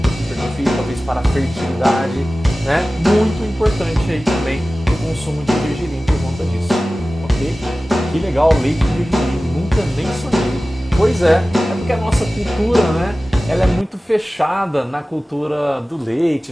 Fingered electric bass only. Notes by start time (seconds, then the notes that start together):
0.04 A1
0.35 D2
0.65 A1
0.95 C2
1.24 E2
1.56 F2
1.86 G2
2.15 E2
2.45 A1
2.75 C2
3.06 E2
3.35 C2
3.66 A1
4.27 C2
4.57 E2
4.87 A1
5.16 D2
5.46 A1
5.78 C2
6.08 E2
6.40 F2
6.69 G2
6.98 E2
7.29 A1
7.59 C2
7.90 E2
8.21 C2
8.51 A1
9.10 C2
9.41 E2
9.72 A1
10.01 D2
10.31 A1
10.62 C2
10.92 E2
11.20 F2
11.51 G2
11.81 E2
12.12 A1
12.41 C2
12.71 E2
13.01 C2
13.33 A1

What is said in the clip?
hipertrofia, talvez para fertilidade, né? Muito importante aí também o consumo de gergelim por conta disso, ok? Que legal, leite de gergelim, nunca nem sonhei. Pois é, é porque a nossa cultura, né? Ela é muito fechada na cultura do leite.